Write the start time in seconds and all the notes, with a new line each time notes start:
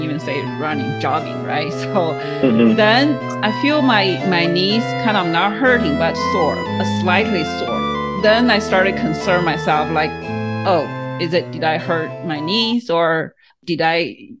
Already playing: C3 C4 E4 G4 E5
0.20 B2 B5
0.46 A5
0.70 A2 G5
1.11 F5
1.17 B2 D4 E4 G#4
1.21 B2 G#4 E5
1.46 D5
1.71 C3 E5
2.09 F5
2.21 D3 E5
2.47 D5
2.66 C4 E4 A4
2.71 C3 E5
2.95 C5
3.20 B2 C6
3.46 B5
3.70 C3 E5 A5
4.08 G5
4.18 D3 B3 D4 B4 D5 F5
4.22 D3
4.44 E5
4.69 C3 B4 F5
5.07 G5
5.17 E3 A4 F5
5.64 E2 G#3 D4 B4 E5
5.69 E2 G#4
5.93 B4
6.17 F2 C6
6.42 B5
6.66 G#2 A5
7.06 G#5
7.14 F2 C4 F4 A4 F5
7.18 F2
7.45 C5
7.67 D2 B4 D6
7.94 C6
8.19 E2 A4 B5
8.46 E5
8.67 D2 B3 F4 B4 F5
8.71 D2 B4
8.97 A4
9.18 D#4 F#4 C5 B5
9.23 D#2
9.47 A5
9.69 D4 E4 B4 G#5
9.73 E2
9.99 G#5
10.22 C4 E4 C5 G#5
10.26 A2 C5
10.78 C3 A5
11.32 B2
11.58 D5
11.79 C4 E4 C5
11.84 C3 C5 E5
12.10 A4
12.35 B2 G4 B5
12.62 A5